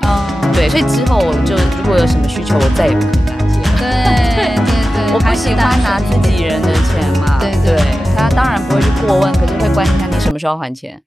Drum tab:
CC |x---------------|----------------|----------------|----------------|
HH |xx-xxx-xxx-xxx-x|xx-xxx-xxx-xxx-x|xx-xxx-xxx-xxx-x|xxoxxxoxxxoxxxox|
SH |xxxxxxxxxxxxxxxx|xxxxxxxxxxxxxxxx|xxxxxxxxxxxxxxxx|xxxxxxxxxxxxxxxx|
CP |----xx------x---|----xx------x---|----xx------x---|----xx------x---|
SD |----o-------o---|----o-------o---|----o-------o---|----o-------o---|
BD |o---o---o---o---|o---o---o---o---|o---o---o---o---|o---o---o---o---|

CC |----------------|
HH |xxoxxxoxxxoxxxox|
SH |xxxxxxxxxxxxxxxx|
CP |----xx------x---|
SD |----o-------o---|
BD |o---o---o---o---|